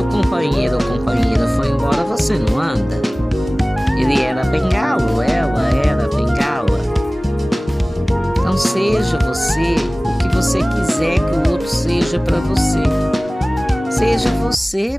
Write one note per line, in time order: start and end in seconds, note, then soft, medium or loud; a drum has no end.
0.00 0.16 A#1 medium
0.00 1.33 C3 medium
0.00 3.28 G#3 medium
0.00 1.33 A#3 medium
0.00 1.31 C4 medium
0.00 1.31 F4 medium
0.00 1.33 F4 loud
0.00 1.32 G#4 medium
0.00 0.54 A#4 medium
0.00 1.32 A#4 medium
0.11 closed hi-hat medium
0.23 kick loud
0.23 closed hi-hat medium
0.40 closed hi-hat soft
0.51 0.79 G#1 medium
0.51 0.80 D#5 loud
0.51 closed hi-hat medium
0.68 closed hi-hat medium
0.79 1.01 F#1 medium
0.79 0.93 C#5 loud
0.79 snare loud
0.79 clap medium
1.07 1.29 A1 medium
1.07 1.34 F5 loud
1.07 open hi-hat soft
1.23 kick loud
1.23 closed hi-hat medium
1.35 1.57 A#1 loud
1.35 3.30 C#3 medium
1.35 3.27 C#4 medium
1.35 3.28 D#4 medium
1.35 3.30 D#4 loud
1.35 3.28 G#4 medium
1.35 3.30 C5 medium
1.35 3.28 C5 medium
1.35 1.65 D#5 loud
1.35 kick loud
1.35 closed hi-hat medium
1.63 1.85 A#1 medium
1.63 1.79 C#5 loud
1.63 closed hi-hat medium
1.79 1.94 A#4 medium
1.79 closed hi-hat medium
1.92 2.20 G#4 medium
1.92 snare loud
1.92 clap medium
2.07 closed hi-hat soft
2.19 2.41 G#1 loud
2.19 kick medium
2.19 closed hi-hat medium
2.35 closed hi-hat soft
2.47 kick loud
2.47 closed hi-hat medium
2.63 closed hi-hat soft
2.75 2.97 A#1 medium
2.75 closed hi-hat medium
2.91 closed hi-hat medium
3.04 snare loud
3.04 clap medium
3.19 3.28 A#1 medium
3.31 3.44 G#1 medium
3.31 5.81 C3 medium
3.31 5.81 G#3 medium
3.31 5.80 C4 medium
3.31 5.80 D#4 medium
3.31 5.81 F#4 loud
3.31 5.80 F#4 medium
3.31 5.80 A#4 medium
3.31 kick medium
3.31 open hi-hat soft
3.47 3.57 G1 medium
3.47 closed hi-hat medium
3.59 3.81 G#1 loud
3.59 3.75 F#5 loud
3.59 kick loud
3.59 closed hi-hat medium
3.76 3.90 G#5 loud
3.86 4.09 G#1 loud
3.86 4.05 A#5 loud
3.86 kick medium
3.86 closed hi-hat medium
4.02 4.31 G#5 loud
4.02 closed hi-hat soft
4.15 snare loud
4.15 clap medium
4.32 4.46 F#5 loud
4.43 4.65 C2 medium
4.43 4.62 F5 loud
4.43 closed hi-hat medium
4.59 4.72 D#5 medium
4.59 closed hi-hat medium
4.71 5.18 F5 loud
4.71 kick loud
4.71 closed hi-hat medium
4.99 5.21 A#1 medium
4.99 closed hi-hat medium
5.15 5.59 F#5 loud
5.15 closed hi-hat medium
5.27 5.57 G#1 medium
5.27 snare loud
5.27 clap medium
5.43 closed hi-hat soft
5.55 5.77 C2 medium
5.55 6.02 D#5 loud
5.55 open hi-hat medium
5.71 kick loud
5.71 closed hi-hat medium
5.83 6.05 C#2 loud
5.83 8.06 D#3 medium
5.83 10.29 A#3 medium
5.83 8.04 D#4 medium
5.83 8.06 F4 medium
5.83 8.04 F4 medium
5.83 8.04 G#4 medium
5.83 8.05 A#4 medium
5.83 kick loud
5.83 closed hi-hat medium
6.00 6.15 C#5 medium
6.00 closed hi-hat soft
6.11 6.34 C#2 medium
6.11 6.28 D#5 medium
6.11 closed hi-hat medium
6.27 6.58 F5 loud
6.27 closed hi-hat medium
6.40 snare loud
6.40 clap medium
6.55 6.68 C#5 medium
6.55 closed hi-hat soft
6.68 6.90 A#1 medium
6.68 6.76 A#4 medium
6.68 kick medium
6.68 open hi-hat medium
6.84 7.10 G#4 medium
6.84 closed hi-hat medium
6.96 kick loud
6.96 closed hi-hat medium
7.12 closed hi-hat soft
7.24 7.46 C#2 loud
7.24 closed hi-hat medium
7.39 closed hi-hat medium
7.52 snare loud
7.52 clap medium
7.67 7.77 C#2 medium
7.67 closed hi-hat soft
7.80 7.92 E1 medium
7.80 kick medium
7.80 open hi-hat medium
7.96 8.05 F1 medium
7.96 closed hi-hat medium
8.08 8.30 F#1 loud
8.08 10.28 C3 medium
8.08 10.31 C3 medium
8.08 10.31 G#3 medium
8.08 10.29 F4 medium
8.08 10.31 F4 loud
8.08 10.29 G#4 medium
8.08 10.29 A#4 medium
8.08 8.39 A#4 medium
8.08 kick loud
8.08 closed hi-hat medium
8.24 closed hi-hat soft
8.36 8.58 F#1 loud
8.36 8.95 C#5 loud
8.36 kick medium
8.36 closed hi-hat medium
8.52 closed hi-hat medium
8.65 snare loud
8.65 clap medium
8.92 9.14 A#1 medium
8.92 9.11 F#5 medium
8.92 closed hi-hat medium
9.08 9.36 F5 medium
9.08 closed hi-hat medium
9.20 kick loud
9.20 closed hi-hat medium
9.37 9.51 F#5 loud
9.48 9.76 G#1 medium
9.48 9.77 A#5 loud
9.48 closed hi-hat medium
9.64 closed hi-hat medium
9.76 9.98 F#1 loud
9.76 snare loud
9.76 clap medium
9.92 closed hi-hat soft
10.04 10.26 A1 medium
10.04 10.12 G#5 loud
10.04 open hi-hat medium
10.20 10.46 F5 loud
10.20 kick medium
10.20 closed hi-hat medium
10.32 10.54 A#1 medium
10.32 12.27 C#3 loud
10.32 14.55 G#3 medium
10.32 12.25 C#4 medium
10.32 12.25 D#4 medium
10.32 12.27 D#4 loud
10.32 12.25 G#4 medium
10.32 10.41 A#4 medium
10.32 12.27 C5 medium
10.32 kick loud
10.32 closed hi-hat medium
10.40 12.29 C5 medium
10.47 10.61 C#5 loud
10.47 closed hi-hat soft
10.60 10.82 A#1 loud
10.60 10.89 F5 loud
10.60 closed hi-hat medium
10.76 closed hi-hat medium
10.88 11.06 D#5 loud
10.88 snare loud
10.88 clap medium
11.04 11.17 C#5 medium
11.04 closed hi-hat soft
11.16 11.38 G#1 loud
11.16 11.33 D#5 medium
11.16 kick medium
11.16 closed hi-hat medium
11.32 11.46 F5 loud
11.32 closed hi-hat medium
11.45 11.60 C#5 medium
11.45 kick loud
11.45 closed hi-hat medium
11.60 11.73 A#4 medium
11.60 closed hi-hat soft
11.72 11.94 A#1 medium
11.72 closed hi-hat medium
11.89 closed hi-hat medium
12.01 snare loud
12.01 clap medium
12.16 12.26 A#1 medium
12.28 12.41 G#1 loud
12.28 14.55 C3 medium
12.28 14.55 C4 medium
12.28 14.55 D#4 medium
12.28 14.55 F#4 medium
12.28 14.55 A#4 medium
12.28 kick medium
12.28 open hi-hat medium
12.44 12.54 G1 medium
12.44 closed hi-hat medium
12.56 12.79 G#1 loud
12.56 12.71 F#5 loud
12.56 kick loud
12.56 closed hi-hat medium
12.73 12.84 F5 medium
12.73 closed hi-hat soft
12.85 13.06 G#1 loud
12.85 13.26 D#5 loud
12.85 kick medium
12.85 closed hi-hat medium
13.01 closed hi-hat medium
13.13 snare loud
13.13 clap medium
13.28 13.43 F#5 medium
13.28 closed hi-hat soft
13.40 13.62 C2 medium
13.40 13.56 A#5 loud
13.40 closed hi-hat medium
13.57 13.71 G#5 loud
13.57 closed hi-hat medium
13.69 13.85 F#5 loud
13.69 kick loud
13.69 closed hi-hat loud
13.85 13.97 F5 medium
13.85 closed hi-hat soft
13.96 14.18 A#1 medium
13.96 14.15 G#5 loud
13.96 closed hi-hat medium
14.12 14.27 F#5 loud
14.12 closed hi-hat medium
14.25 14.46 G#1 medium
14.25 14.43 F5 loud
14.25 snare loud
14.25 clap loud
14.41 14.53 F#5 loud
14.41 closed hi-hat soft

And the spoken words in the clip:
o companheiro ou companheira for embora, você não anda. Ele era bengala ou ela era bengala. Então seja você o que você quiser que o outro seja para você. Seja você